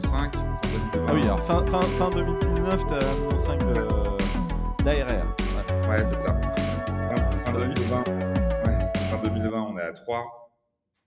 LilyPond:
<<
  \new Staff \with { instrumentName = "Flute section" } { \time 4/4 \key e \dorian \tempo 4 = 101 <g' e'' fis'' b''>1~ | <g' e'' fis'' b''>1 | <a' cis'' fis'' cis'''>1~ | <a' cis'' fis'' cis'''>1 | }
  \new Staff \with { instrumentName = "Soft synth lead" } { \time 4/4 \key e \dorian r4. b'16 b'8. g'4~ g'16 g'16~ | g'8. a'4 b'16 b'4 r4 | r4. cis''16 cis''8. e''4~ e''16 e''16~ | e''16 r4 r16 cis''16 cis''8. e''4~ e''16 e''16 | }
  \new Staff \with { instrumentName = "Synth arpeggio sound" } { \time 4/4 \key e \dorian cis'16 d'16 e'8 fis'8 fis'16 cis'16 cis'16 d'8 cis'16 cis'16 b16 cis'8 | cis'16 d'16 e'8 fis'8 fis'16 cis'16 cis'16 d'8 cis'16 cis'16 b16 cis'8 | cis'16 d'16 e'8 fis'8 fis'16 cis'16 cis'16 d'8 cis'16 cis'16 b16 cis'8 | cis'16 d'16 e'8 fis'8 fis'16 cis'16 cis'16 d'8 cis'16 cis'16 b16 cis'8 | }
  \new Staff \with { instrumentName = "Analog synth bass" } { \clef bass \time 4/4 \key e \dorian e,,8 e,,8 e,,8 e,8. r16 e,,8 e,,8 e,,8 | e,,8 e,,8 e,,8 e,8. r16 e,,8 e,,8 e,,8 | fis,,8 fis,,8 fis,,8 fis,8. r16 fis,,8 fis,,8 fis,,8 | fis,,8 fis,,8 fis,,8 fis,8. r16 fis,,8 fis,,8 fis,,8 | }
  \new DrumStaff \with { instrumentName = "Drums" } \drummode { \time 4/4 <hh bd>8 hh8 <hh sn>8 hh8 <hh bd toml>8 <hh bd>8 <hh sn>8 hh8 | <hh bd>8 hh8 <hh sn>8 <hh bd>8 <hh bd toml>8 <hh bd>8 <hh sn>16 toml16 hh8 | <hh bd>8 hh8 <hh sn>8 hh8 <hh bd toml>8 <hh bd>8 <hh sn>8 hh8 | <hh bd>8 hh8 <hh sn>8 hh8 <hh bd toml>8 <hh bd>8 <hh sn>8 hh8 | }
>>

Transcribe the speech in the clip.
Fin 2020. Ah oui, alors fin, fin, fin 2019 tu as 1,5 million de d'ARR. Ouais, ouais c'est ça. Fin, 2020, ouais, fin 2020, on est à 3.